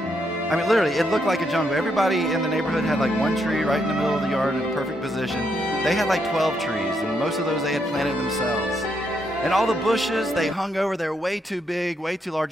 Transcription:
<<
  \new Staff \with { instrumentName = "Violin" } { \time 3/4 \key c \major \tempo 4 = 69 f''4 e''16 c''16 d''8 c''4 | a'4 g'4 c''8 r8 | g''4 f''8 e''8 d''4 | a''4 g''8 f''8 c''8 d''8 | }
  \new Staff \with { instrumentName = "Viola" } { \time 3/4 \key c \major d''4 c''4 a'8 b'8 | c''4 e''4 g'8 a'8 | b'8 c''8 d''4 a'8 b'8 | c''8 d''8 c''4 a'4 | }
  \new Staff \with { instrumentName = "Grand piano" } { \time 3/4 \key c \major f,16 a16 e'16 c''16 a'16 e''16 c'''16 e''16 a'16 c''16 e'16 a16 | c,16 g16 e'16 c''16 g'16 e''16 c'''16 e''16 g'16 c''16 e'16 g16 | d,16 f16 d'16 b'16 f'16 d''16 b''16 d''16 f'16 b'16 d'16 f16 | c,16 g16 e'16 c''16 g'16 e''16 c'''16 e''16 g'16 c''16 e'16 g16 | }
  \new Staff \with { instrumentName = "Cello" } { \time 3/4 \key c \major f'4 e'16 c'16 d'8 c'4 | a4 g4 c'8 r8 | g'4 f'8 e'8 d'4 | a'4 g'8 f'8 c'8 d'8 | }
>>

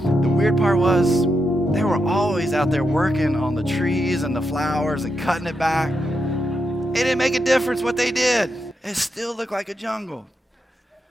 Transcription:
<<
  \new Staff \with { instrumentName = "French horn" } { \time 3/4 \key des \major \tempo 4 = 60 f'4. ges'16 f'16 ees'16 f'16 ges'16 f'16 | ees'4 des'4. r8 | f'2. | }
  \new Staff \with { instrumentName = "Grand piano" } { \clef bass \time 3/4 \key des \major <des,, des, f aes des'>4 <ges,, ges, ges bes des'>4 <aes,, aes, ees aes c'>4 | <des,, des,>4 <f aes des'>4 <f aes des'>4 | <des, aes, f aes des' f'>2. | }
>>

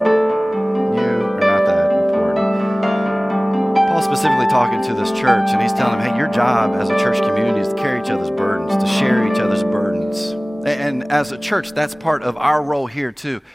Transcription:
\new Staff \with { instrumentName = "Harp" } { \time 6/8 \key d \minor \tempo 4. = 37 << { a'4 b'8 d''4 e''8 | f''4 g''8 a''4 g''8 | f''4 d''2 | <d, a, f a d' f' d''>2. | } \\ { <d, c'>16 a,16 g16 c'16 e'16 g'16 e'16 g'16 c'16 a,16 g16 a,16 | d,16 a,16 g16 c'16 e'16 g'16 e'16 g'16 c'16 a,16 g16 a,16 | d,16 g16 a,16 c'16 e'16 g'16 e'16 g'16 c'16 a,16 g16 a,16 | r2. | } >> }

